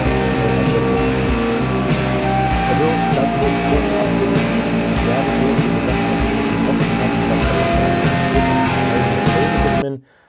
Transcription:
<<
  \new Staff \with { instrumentName = "Soft synth lead" } { \time 4/4 \key bes \mixolydian \tempo 4 = 98 bes'8 bes'2 r4 g''8~ | g''4 f''4 ees''8 d''4 d''8~ | d''2. r4 | r4. bes''8 aes''2 | }
  \new Staff \with { instrumentName = "Overdriven electric guitar" } { \time 4/4 \key bes \mixolydian <c g c' ees' g'>4. <c g c' ees' g'>4. <c g c' ees' g'>4 | <bes, d f bes d' aes'>4. <bes, d f bes d' aes'>4. <bes, d f bes d' aes'>4 | <bes, d f bes d' aes'>4. <bes, d f bes d' aes'>4. <bes, d f bes d' aes'>4 | <f aes c' f'>4 <f aes c' f'>8 <aes c' f'>8 <f aes c' f'>4 <f aes c' f'>4 | }
  \new Staff \with { instrumentName = "Fingered electric bass" } { \clef bass \time 4/4 \key bes \mixolydian c,8 c,8 c,8 c,8 bes,8 c,8 c,8 c,8 | bes,,8 bes,,8 bes,,8 bes,,8 aes,8 bes,,8 bes,,8 bes,,8 | bes,,8 bes,,8 bes,,8 bes,,8 aes,8 bes,,8 bes,,8 bes,,8 | f,,8 f,,8 f,,8 f,,8 f,,8 f,,8 f,,8 f,,8 | }
  \new DrumStaff \with { instrumentName = "Drums" } \drummode { \time 4/4 <hho bd>4 <hho sn>8 bd8 <hho bd>4 <hho sn>4 | <hho bd>4 <hho sn>8 bd8 <hho bd>4 <hho sn>4 | <hho bd>4 <hho sn>8 bd8 <hho bd>4 <hho sn>4 | <cymc bd>8 <cymc bd>8 <cymc sn>8 <cymc bd>8 cymc8 cymc8 <cymc sn>8 <cymc bd>8 | }
>>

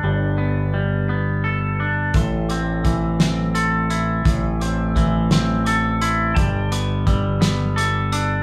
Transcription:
<<
  \new Staff \with { instrumentName = "Glockenspiel" } { \time 6/8 \key a \minor \tempo 4. = 57 r2. | r8 d'''8 e'''4 c'''8 e'''8~ | e'''8 d'''8 e'''4 d'''8 c'''8 | r8 d'''8 e'''4 d'''8 e'''8 | }
  \new Staff \with { instrumentName = "Pedal steel guitar" } { \time 6/8 \key a \minor << { r2. | <e'' c'''>2.~ | <e'' c'''>2. | <g'' a''>2. | } \\ { r2. | a'2.~ | a'2.~ | a'2. | } >> }
  \new Staff \with { instrumentName = "Clean electric guitar" } { \time 6/8 \key a \minor <g b d' a'>8 b8 g8 b8 a'8 d'8 | a,8 c'8 e8 c'8 a'8 e'8 | a,8 c'8 e8 c'8 a'8 e'8 | g8 b8 g8 b8 a'8 d'8 | }
  \new Staff \with { instrumentName = "Fingered electric bass" } { \clef bass \time 6/8 \key a \minor g,,2. | a,,2. | a,,2. | g,,2. | }
  \new DrumStaff \with { instrumentName = "Drums" } \drummode { \time 6/8 r4. r4. | <hh bd>8 hh8 <hh bd>8 <hh sn>8 hh8 hh8 | <hh bd>8 hh8 <hh bd>8 <hh sn>8 hh8 hh8 | <hh bd>8 hh8 <hh bd>8 <hh sn>8 hh8 hh8 | }
>>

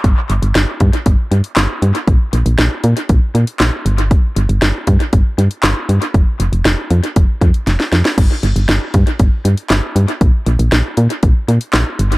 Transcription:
<<
  \new Staff \with { instrumentName = "FM bass" } { \clef bass \time 4/4 \key g \minor \tempo 4 = 118 g,,16 r16 g,,16 g,,16 g,,16 r16 g,16 r16 g,,16 r16 g,16 r16 g,,16 r16 g,16 r16 | bes,,16 r16 bes,,16 bes,,16 bes,,16 r16 bes,16 r16 bes,,16 r16 bes,16 r16 bes,,16 r16 g,,8~ | g,,16 r16 g,,16 g,,16 g,,16 r16 g,16 r16 g,,16 r16 g,16 r16 g,,16 r16 g,16 r16 | f,,16 r16 f,,16 f,,16 f,,16 r16 f,16 r16 f,,16 r16 f,16 r16 f,,16 r16 f,16 r16 |
g,,16 r16 g,,16 g,,16 g,,16 r16 g,16 r16 g,,16 r16 g,16 r16 g,,16 r16 g,16 r16 | bes,,16 r16 bes,,16 bes,,16 bes,,16 r16 bes,16 r16 bes,,16 r16 bes,16 r16 bes,,16 r16 g,,8 | }
  \new DrumStaff \with { instrumentName = "Drums" } \drummode { \time 4/4 <hh bd>8 hh16 hh16 <hh sn>8 <hh bd>16 hh16 <hh bd>8 hh16 hh16 <hc hh sn>8 hh16 hh16 | <hh bd>8 hh16 hh16 <hh sn>8 hh16 hh16 <hh bd>8 hh16 hh16 <hc hh sn>8 hh16 hh16 | <hh bd>8 hh16 hh16 <hh sn>8 <hh bd>16 hh16 <hh bd>8 hh16 hh16 <hc hh sn>8 hh16 hh16 | <hh bd>8 hh16 hh16 <hh sn>8 hh16 hh16 <hh bd>8 <hh bd>16 hh16 <hh sn>16 sn16 <hh sn>16 <hh sn>16 |
<cymc hh bd>8 hh16 hh16 <hh sn>8 <hh bd>16 hh16 <hh bd>8 hh16 hh16 <hc hh sn>8 hh16 hh16 | <hh bd>8 hh16 hh16 <hh sn>8 hh16 hh16 <hh bd>8 hh16 hh16 <hc hh sn>8 hh16 hh16 | }
>>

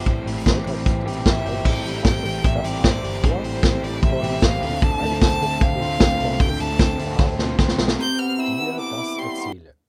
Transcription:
<<
  \new Staff \with { instrumentName = "Violin" } { \time 4/4 \key a \minor \tempo 4 = 151 c''8 r2 r8 e''4 | g''4 g''4 e''8 d''4. | c''4. d''8 e''4 f''4 | a''4 a''4 f''2 |
g''8 a''4. r2 | g'''8 f'''8 e'''4 d'''4 c'''4 | }
  \new Staff \with { instrumentName = "Clean electric guitar" } { \time 4/4 \key a \minor a,8 g8 f'16 g'16 c'8 e8 g'8 c'8 g'8 | a,8 g8 c'8 g8 c'8 g'8 c'8 g8 | a,8 g8 c'8 g8 c'8 g'8 c'8 d8 | d8 a8 c'8 a8 c'8 f'8 c'8 a8 |
d8 a8 c'8 a8 c'8 f'8 c'8 a8 | c8 b8 e'8 b8 e8 e'8 g8 b8 | }
  \new Staff \with { instrumentName = "Overdriven electric guitar" } { \time 4/4 \key a \minor <e g c' e'>8 <a, e g c' e'>4 <a, e g c' e'>8 <e g c' e'>8 <a, e g c' e'>8. <a, e g c' e'>8. | <a, e g c' e'>8. <g c' e'>8. <e g c' e'>4 <e g c' e'>8 <e g c' e'>4 | <a, e g c' e'>8. <g c' e'>8. <e g c' e'>4 <e g c' e'>8 <e g c' e'>8 <d a c' f'>8~ | <d a c' f'>8. <a c' f'>8. <d a c' f'>4 <d a c' f'>8 <d a c' f'>4 |
<d a c' f'>8. <a c' f'>8. <d a c' f'>4 <d a c' f'>8 <d a c' f'>4 | r1 | }
  \new Staff \with { instrumentName = "Picked electric bass" } { \clef bass \time 4/4 \key a \minor a,,8 a,,8 a,,8 a,,8 a,,8 a,,8 a,,8 g,,8 | a,,8 a,,8 a,,8 a,,8 a,,8 a,,8 a,,8 g,,8 | a,,8 a,,8 a,,8 a,,8 a,,8 a,,8 a,,8 d,8~ | d,8 d,8 d,8 d,8 d,8 d,8 d,8 c,8 |
d,8 d,8 d,8 d,8 d,8 d,8 d,8 b,,8 | r1 | }
  \new DrumStaff \with { instrumentName = "Drums" } \drummode { \time 4/4 <hh bd>8 hho8 <hh bd sn>8 hho8 <hh bd>8 hho8 <hh bd sn>8 hho8 | <cymc bd>8 hho8 <hh bd sn>8 hho8 <hh bd>8 hho8 <hh bd sn>8 hho8 | <hh bd>8 hho8 <hh bd sn>8 hho8 <hh bd>8 hho8 <hh bd sn>8 hho8 | <hh bd>8 hho8 <hh bd sn>8 hho8 <hh bd>8 hho8 <hh bd sn>8 hho8 |
<hh bd>8 hho8 <hh bd sn>8 hho8 <bd sn>8 sn8 <bd sn>16 sn16 sn16 sn16 | r4 r4 r4 r4 | }
>>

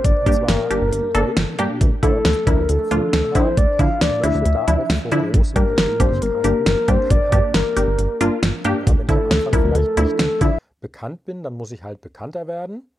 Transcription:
<<
  \new Staff \with { instrumentName = "Soft synth lead" } { \time 4/4 \key g \dorian \tempo 4 = 136 d''4 bes'2 r4 | r8 a'4 bes'8 a'4 a'8 c''8 | d''8 f''8 d''8 e''4. r4 | r8 bes'4 c''8 bes'4 bes'8 c''8 |
d''4 bes'2 r4 | r8 a'4 bes'8 a'4 a'8 e''8 | }
  \new Staff \with { instrumentName = "Synth pluck" } { \time 4/4 \key g \dorian r8 <bes d' g'>8 r8 <bes d' g'>8 r8 <bes d' a'>8 r8 <bes d' g'>8 | r8 <f d' e'>8 r8 <f d' e'>8 r8 <f d' f'>8 r8 <f d' e'>8 | r8 <f d' e'>8 r8 <f d' e'>8 r8 <f d' e'>8 r8 <f d' e'>8 | r8 <bes d' g'>8 r8 <bes d' g'>8 r8 <bes d' g'>8 r8 <bes d' g'>8 |
r8 <bes d' g'>8 r8 <bes d' g'>8 r8 <bes d' f'>8 r8 <bes d' g'>8 | r8 <f d' e'>8 r8 <f d' e'>8 r8 <f d' e'>8 r8 <f d' e'>8 | }
  \new Staff \with { instrumentName = "Analog synth bass" } { \clef bass \time 4/4 \key g \dorian g,,16 r16 g,16 r16 g,,16 r16 g,,16 g,,16 g,,16 r16 g,,16 r16 g,,16 r16 g,16 r16 | d,16 r16 d16 r16 d,16 r16 d,16 d,16 d,16 r16 d,16 r16 d,16 r16 d16 r16 | d,16 r16 d16 r16 d,16 r16 d,16 d,16 d,16 r16 d,16 r16 d,16 r16 d16 r16 | g,,16 r16 g,16 r16 g,,16 r16 g,,16 g,,16 g,,16 r16 g,,16 r16 g,,16 r16 g,16 r16 |
g,,16 r16 g,16 r16 g,,16 r16 g,,16 g,,16 g,,16 r16 g,,16 r16 g,,16 r16 g,16 r16 | d,16 r16 d16 r16 d,16 r16 d,16 d,16 d,16 r16 d,16 r16 d,16 r16 d16 r16 | }
  \new DrumStaff \with { instrumentName = "Drums" } \drummode { \time 4/4 <hh bd>8 <hh bd>8 <hh sn>8 hh8 hh8 hh8 <hh sn>8 hh8 | <hh bd>8 <hh bd>8 <hh sn>8 <hh bd>8 hh8 hh8 <hh sn>8 <hh bd>8 | <hh bd>8 <hh bd>8 <hh sn>8 hh8 hh8 hh8 <hh sn>8 hh8 | <hh bd>8 <hh bd>8 <hh sn>8 <hh bd>8 hh8 hh8 <hh sn>8 <hh bd>8 |
<hh bd>8 <hh bd>8 <hh sn>8 hh8 hh8 hh8 <hh sn>8 hh8 | <hh bd>8 <hh bd>8 <hh sn>8 <hh bd>8 hh8 hh8 <hh sn>8 <hh bd>8 | }
>>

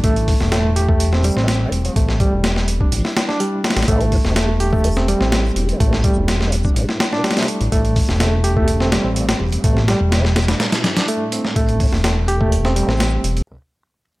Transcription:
<<
  \new Staff \with { instrumentName = "Reed electric piano" } { \time 4/4 \key c \major \tempo 4 = 125 a16 r8. a8 g'16 a8 c'16 g16 c'16 r4 | a8 g16 r4 d'16 r16 e'8 d'16 g16 r16 a16 r16 | a16 r8. a8 g'16 a8 c'16 g16 c'16 r4 | a8 g16 r4 d'16 r16 e'8 d'16 g16 r16 a16 r16 |
a16 r8. a8 g'16 a8 c'16 g16 c'16 r4 | a8 g16 r4 d'16 r16 e'16 r16 d'16 a16 r16 c'16 r16 | a16 r8. a8 g'16 a8 c'16 g16 c'16 r4 | }
  \new Staff \with { instrumentName = "Analog synth bass" } { \clef bass \time 4/4 \key c \major a,,8. e,,2 a,,8. e,,16 r16 | a,,8. e,,4~ e,,16 a,,16 r4. a,,16 | a,,8. e,,2 a,,8. e,,16 r16 | a,,8. e,,4~ e,,16 a,,16 r4. a,,16 |
a,,8. e,,2 a,,8. e,,16 r16 | a,,8. e,,4~ e,,16 r2 | a,,8. e,,2 a,,8. e,,16 r16 | }
  \new DrumStaff \with { instrumentName = "Drums" } \drummode { \time 4/4 <hh bd>16 hh16 <hho bd>16 sn16 <hh sn>8 hh16 bd16 hh16 sn16 hh16 sn16 <hh sn>8 hh16 hh16 | <hh bd>16 sn16 <hh bd>8 <hh sn>16 sn16 hh16 bd16 hh16 sn16 <hh sn>16 sn16 hh8 <hh sn>32 <hh sn>32 <hh sn>32 <hh sn>32 | <hh bd>16 hh16 <hho bd>16 sn16 <hh sn>8 hh16 bd16 hh16 sn16 hh16 sn16 <hh sn>8 hh16 hh16 | <hh bd>16 sn16 <hh bd>8 <hh sn>16 sn16 hh16 bd16 hh16 sn16 <hh sn>16 sn16 <hh sn>32 <hh sn>32 <hh sn>32 <hh sn>32 hh16 hh16 |
<hh bd>16 hh16 <hho bd>16 sn16 <hh sn>8 hh16 bd16 hh16 sn16 <hh sn>8 hh16 <hh sn>8 hh16 | <hh bd>16 sn16 <hh sn>8 <hh sn>16 sn16 <hh sn>16 <hh sn>16 <hh sn>16 <hh sn>16 <hh sn>16 <hh sn>16 hh8 hh16 sn16 | <hh bd>16 hh16 <hho bd>16 sn16 <hh sn>8 hh16 bd16 hh16 sn16 hh16 sn16 <hh sn>8 hh16 hh16 | }
>>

